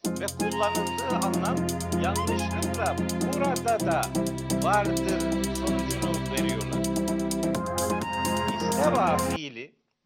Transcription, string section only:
X:1
M:4/4
L:1/8
Q:1/4=128
K:Fm
V:1 name="String section" clef=bass
[F,,C,A,F]8- | [F,,C,A,F]8 | [C,,C,G,=E]8- | [C,,C,G,=E]8 |
[F,,C,A,F]8 |]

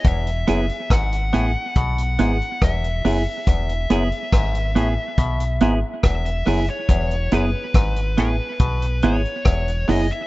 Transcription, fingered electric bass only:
X:1
M:4/4
L:1/16
Q:1/4=70
K:E
V:1 name="Fingered electric bass" clef=bass
E,,,2 F,,, z G,,,2 A,,, z B,,,2 G,,, z E,,,2 F,,, z | E,,,2 F,,, z G,,,2 A,,, z B,,,2 G,,, z E,,,2 F,,, z | E,,,2 F,,, z G,,,2 A,,, z B,,,2 G,,, z E,,,2 F,,, z |]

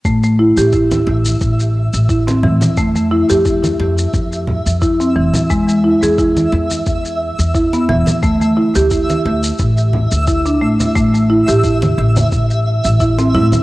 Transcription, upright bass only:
X:1
M:4/4
L:1/16
Q:"Swing 16ths" 1/4=88
K:Ddor
V:1 name="Upright bass" clef=bass
A,,,2 z A,,,2 z A,,, z A,,,2 z A,,,3 A,, z | F,,2 z F,,2 z F,, z F,,2 z F,,3 F,,, z | E,,2 z E,,2 z E,, z E,,2 z E,,3 E,,, z | D,,2 z D,,2 z D,, z A,,,2 z D,,3 A,,, z |
A,,,2 z A,,,2 z A,,, z A,,,2 z A,,,3 A,, z |]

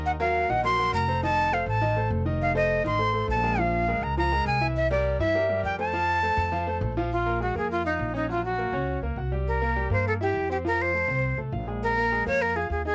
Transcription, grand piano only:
X:1
M:4/4
L:1/8
Q:1/4=204
K:Fphr
V:1 name="Grand piano"
[E,Ee] [G,GB]2 [E,Ee] [G,GB] [G,GB]2 [=A,=Ac] | [E,Ee]2 [=A,=Ac]2 [E,Ee] [A,Ac]2 [E,Ee]- | [E,Ee] [=A,=Ac]2 [E,Ee] [A,Ac] [A,Ac]2 [_A,_AB] | [F,Ff]2 [A,AB]2 [F,Ff] [A,AB]2 [=E,=E=e]- |
[=E,=E=e] [=G,=GB]2 [E,Ee] [G,GB] [G,GB]2 [=A,=Ac] | [F,Ff]2 [=A,=Ac]2 [F,Ff] [A,Ac]2 [F,Ff] | z [B,B] [A,A] [B,B]2 [Ff]2 [Dd] | [G,G]2 [B,B] [Dd]2 [B,B] [Gg] [=G,=G]- |
[=G,=G] [B,B] [G,G] [B,B]2 [=E=e]2 [Cc] | [F,F]2 [=A,=A] [Cc]2 [A,A] [Ff] [_A,_A]- | [A,A] [B,B] [A,A] [B,B]2 [Ff]2 [Ee] |]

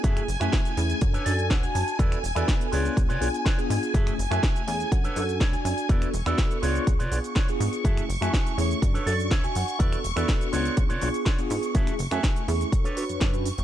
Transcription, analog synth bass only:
X:1
M:4/4
L:1/16
Q:1/4=123
K:F#m
V:1 name="Analog synth bass" clef=bass
F,, z F,,, F,, z2 E,, z F,, z F,,2 C,, z F,, z | E,, z E,,, E,, z2 C,, z C,, C, B,,, z3 G,, z | F,, z F,,, F,, z2 E,, z F,, z F,,2 C,, z F,, z | E,, z E,,, E,, z2 C,, z C,, C, B,,, z3 G,, z |
F,, z F,,, F,, z2 E,, z F,, z F,,2 C,, z F,, z | E,, z E,,, E,, z2 C,, z C,, C, B,,, z3 G,, z | F,, z F,,, F,, z2 E,, z4 F,, F,,2 z F,,, |]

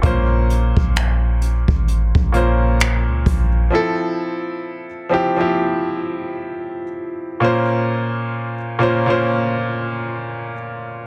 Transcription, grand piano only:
X:1
M:4/4
L:1/16
Q:"Swing 16ths" 1/4=65
K:F
V:1 name="Grand piano"
[B,,B,_Dc]6 z4 [B,,B,Dc]4- [B,,B,Dc] z | [F,CEA]4- [F,CEA] z [F,CEG] [F,CEG]6 z3 | [B,,B,_Dc]4- [B,,B,Dc] z [B,,B,Dc] [B,,B,Dc]6 z3 |]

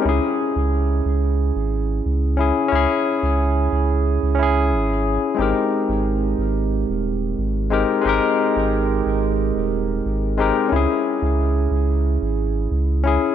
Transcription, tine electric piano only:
X:1
M:4/4
L:1/16
Q:1/4=90
K:Dblyd
V:1 name="Tine electric piano"
[D_FA]12- [DFA]2 [DFA] z | [D_FA]8- [DFA]2 [DFA]6 | [A,CEGB]12- [A,CEGB]2 [A,CEGB] z | [A,CEGB]12- [A,CEGB]2 [A,CEGB] z |
[D_FA]12- [DFA]2 [DFA] z |]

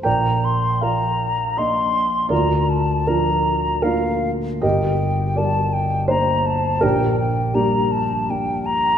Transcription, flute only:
X:1
M:3/4
L:1/8
Q:1/4=81
K:Bb
V:1 name="Flute"
b c' b2 c'2 | b a b2 f2 | g2 a g b a | g g b a g b |]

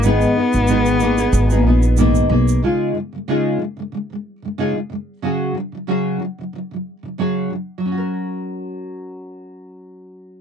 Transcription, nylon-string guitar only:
X:1
M:4/4
L:1/16
Q:"Swing 16ths" 1/4=92
K:F#
V:1 name="Nylon-string guitar" clef=bass
[G,,D,B,DG]2 [B,DG]2 [G,,D,B,DG]2 [A,B,DG] [B,DG]2 [A,B,DG] [B,DG]2 [G,,D,A,B,DG]2 [A,B,DG]2 | [C,G,DEG]2 [C,G,] [C,G,] [C,G,DEG]2 [C,G,] [C,G,] [C,G,] [C,G,]2 [C,G,] [C,G,DEG] [C,G,] [C,G,]2 | [C,F,CFG]2 [C,F,] [C,F,] [C,F,CFG]2 [C,F,] [C,F,] [C,F,] [C,F,]2 [C,F,] [C,F,CFG]2 [C,F,]2 | [F,CFA]16 |]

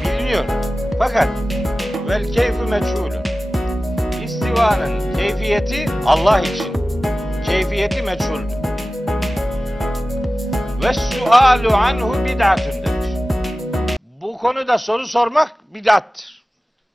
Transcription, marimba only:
X:1
M:4/4
L:1/16
Q:1/4=103
K:Elyd
V:1 name="Marimba"
c z2 B z c B z3 c z B z G z | d z2 c z d c z3 d z2 B z d | c z2 B z c B z3 c z A z G z | d z2 c z d c z3 d z2 B z d |
c z2 B z c B z3 c z B z G z | d z2 c z d c z3 d z2 B z d |]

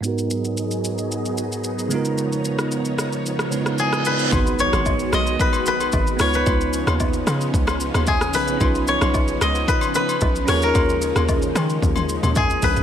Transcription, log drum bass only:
X:1
M:4/4
L:1/16
Q:1/4=112
K:G#dor
V:1 name="Log drum bass" clef=bass
z16 | z16 | G,,,3 G,,,3 B,,,2 z4 G,,,2 C,,2 | C,,3 D,,3 C,2 C,,3 D,,3 B,,,2 |
B,,,3 B,,,3 C,,2 z4 B,,,2 D,,2 | D,,3 D,,3 D,2 D,,3 D,,3 A,,,2 |]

